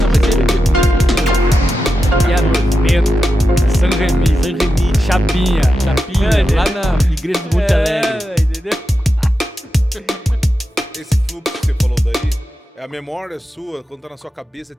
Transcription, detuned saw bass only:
0.00 0.82 D#1 loud
0.83 1.16 F1 medium
1.17 1.50 F1 medium
1.52 1.67 F1 loud
1.86 2.19 F1 medium
2.20 2.70 G#1 medium
2.72 4.07 G#1 loud
4.09 4.25 F1 loud
4.26 4.42 F1 loud
4.60 4.93 F1 loud
4.95 5.45 G#1 medium
5.46 5.62 F1 medium
5.63 5.96 C2 loud
6.15 6.65 F1 loud
6.83 6.99 F1 loud

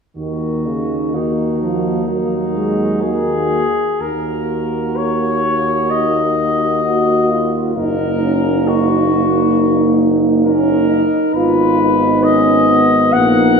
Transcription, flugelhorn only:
0.17 1.16 F#4 soft
1.14 2.08 D#4 soft
2.08 3.00 D#4 medium
3.02 4.03 G#4 medium
4.01 4.98 A#4 medium
4.96 5.92 C#5 medium
5.90 7.59 D#5 medium
7.76 8.69 A#4 medium
8.68 10.01 F#4 medium
10.45 11.31 A#4 medium
11.35 12.25 B4 medium
12.23 13.14 D#5 medium
13.13 13.60 F#5 medium

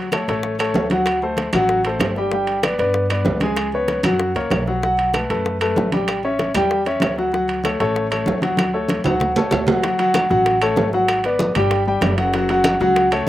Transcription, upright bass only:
0.00 0.23 D2 medium
0.28 0.72 A1 medium
0.75 1.48 D2 medium
1.54 1.97 A1 medium
2.00 2.73 G1 medium
2.79 3.23 G2 medium
3.26 3.99 C#2 medium
4.04 4.33 F#2 loud
4.36 4.50 C#2 medium
4.51 5.24 B1 medium
5.30 5.73 F#2 loud
5.76 6.49 A1 medium
6.55 6.99 E2 medium
7.02 7.74 D2 medium
7.80 8.24 A1 loud
8.27 9.00 D2 medium
9.06 9.35 D2 medium
9.36 9.51 C#2 medium
9.52 10.25 D2 medium
10.31 10.74 A1 loud
10.78 11.50 G#1 medium
11.56 11.99 G1 loud
12.02 12.75 F#1 medium
12.80 13.24 C#2 loud

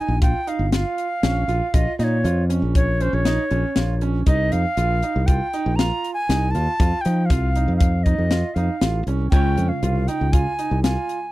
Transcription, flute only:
0.00 0.22 G#5 medium
0.22 0.50 G5 medium
0.48 0.73 F5 medium
0.74 1.76 F5 medium
1.74 1.98 D#5 medium
1.99 2.05 D#5 medium
2.04 2.44 C#5 medium
2.75 3.03 C#5 medium
3.02 3.16 C5 medium
3.14 4.02 C#5 medium
4.27 4.53 D#5 medium
4.52 5.28 F5 medium
5.26 5.77 G5 medium
5.76 6.13 A#5 medium
6.14 6.52 G#5 medium
6.51 7.03 A5 loud
7.01 7.27 G5 medium
7.26 7.76 F5 medium
7.77 8.05 F5 medium
8.03 8.56 D#5 medium
8.54 9.04 F5 medium
9.31 9.70 G5 medium
9.69 10.09 F5 medium
10.08 10.34 G5 medium
10.32 10.83 G#5 medium
10.83 11.31 G#5 medium

